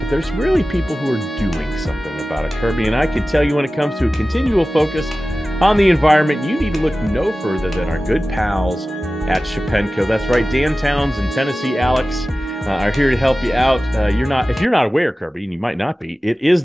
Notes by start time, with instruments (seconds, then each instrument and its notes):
Already playing: sub bass D#1, ambient pad D#3 F#3 D#4 F5 A#5, harp A#3 C#4 D#4 F4 C#5, muted trumpet A#4
0.08 harp G#4, cabasa
0.23 sub bass D#1, harp C#5, muted trumpet D#5, cabasa
0.30 muted trumpet F5
0.39 harp D#4, muted trumpet D#5, cabasa
0.55 harp D#4, muted trumpet C#5, kick, cabasa
0.73 sub bass A#1, harp A#3, cabasa
0.88 harp G#4, cabasa
1.05 harp A#3, cabasa
1.20 harp D#4, cabasa
1.37 sub bass D#1, harp F4, cabasa
1.53 harp C#4, muted trumpet B4, finger snap, cabasa
1.71 harp G#4, cabasa
1.85 sub bass D#1, muted trumpet A#4, harp C#5, kick, cabasa
2.03 harp D#4, cabasa
2.19 harp D#4, cabasa
2.36 sub bass D#1, harp A#3, cabasa
2.51 harp G#4, muted trumpet G#4, finger snap, cabasa
2.69 harp A#3, cabasa
2.83 sub bass D#1, harp D#4, muted trumpet A#4, cabasa
3.01 harp F4, cabasa
3.16 harp C#4, kick, cabasa
3.33 sub bass A#1, harp G#4, cabasa
3.50 harp D#4, cabasa
3.67 harp D#5, cabasa
3.82 harp F#4, muted trumpet D#5, cabasa
3.99 sub bass C#2, harp C#4, cabasa
4.13 finger snap, kick, cabasa
4.32 harp A#4, cabasa
4.46 sub bass D#1, harp D#4, synth texture G#4 G#5, muted trumpet C#5, kick, cabasa
4.64 harp A#3, cabasa
4.79 harp G#4, kick, cabasa
4.96 sub bass D#1, harp A#3, cabasa
5.05 ambient pad G#4
5.11 harp D#4, finger snap, cabasa
5.29 harp F4, udu, cabasa
5.44 sub bass D#1, harp C#4, muted trumpet A#4, cabasa
5.61 harp G#4, cabasa
5.76 harp C#5, kick, cabasa
5.94 sub bass A#1, harp D#4, cabasa
6.10 harp D#4, muted trumpet C#5, cabasa
6.27 harp A#3, cabasa
6.42 harp G#4, cabasa
6.59 sub bass D#1, harp A#3, udu, cabasa
6.74 harp D#4, finger snap, cabasa
6.92 harp F4, muted trumpet B4, cabasa
7.07 sub bass D#1, harp C#4, muted trumpet C#5, kick, cabasa
7.24 harp G#4, cabasa
7.40 harp C#5, cabasa
7.57 sub bass D#1, harp D#4, cabasa
7.72 harp D#4, finger snap, cabasa
7.90 harp A#3, udu, cabasa
8.05 sub bass D#1, harp G#4, cabasa
8.23 harp A#3, cabasa
8.37 harp D#4, kick, cabasa
8.55 sub bass A#1, harp F4, cabasa
8.70 harp C#4, cabasa
8.88 harp G#4, cabasa
9.02 muted trumpet F#4, harp C#5, udu, cabasa
9.20 sub bass D#1, harp D#4, cabasa
9.35 harp D#4, finger snap, kick, cabasa
9.53 harp A#3, cabasa
9.68 sub bass D#1, harp G#4, muted trumpet A#4, kick, cabasa
9.85 harp A#3, cabasa
10.00 harp D#4, kick, cabasa
10.17 sub bass D#1, harp F4, cabasa
10.33 harp C#4, finger snap, cabasa
10.50 harp G#4, udu, cabasa
10.65 sub bass D#1, harp C#5, muted trumpet D#5, cabasa
10.83 harp D#4, cabasa
10.98 harp D#4, muted trumpet C#5, kick, cabasa
11.16 sub bass A#1, harp A#3, cabasa
11.31 harp G#4, cabasa
11.48 harp A#3, cabasa
11.63 harp D#4, cabasa
11.81 sub bass D#1, harp F4, udu, cabasa
11.96 harp C#4, muted trumpet G#4, finger snap, cabasa
12.14 harp G#4, cabasa
12.29 sub bass D#1, muted trumpet A#4, harp C#5, kick, cabasa
12.47 harp D#4, cabasa
12.61 harp D#4, kick, cabasa
12.79 sub bass D#1, harp A#3, cabasa
12.94 harp G#4, finger snap, cabasa
13.12 harp A#3, udu, cabasa
13.27 sub bass D#1, harp D#4, cabasa
13.45 harp F4, cabasa
13.59 harp C#4, kick, cabasa
13.76 sub bass A#1, harp G#4, cabasa
13.92 harp A#4, cabasa
14.10 harp C#5, cabasa
14.24 muted trumpet G#4, harp C#5, udu, cabasa
14.42 sub bass A#1, harp D#4, kick, cabasa
14.57 harp A#4, finger snap, kick, cabasa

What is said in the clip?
but there's really people who are doing something about it, Kirby. And I can tell you when it comes to a continual focus on the environment, you need to look no further than our good pals at Shepenco. That's right, Dan Towns and Tennessee Alex uh, are here to help you out. Uh, you're not, if you're not aware, Kirby, and you might not be, it is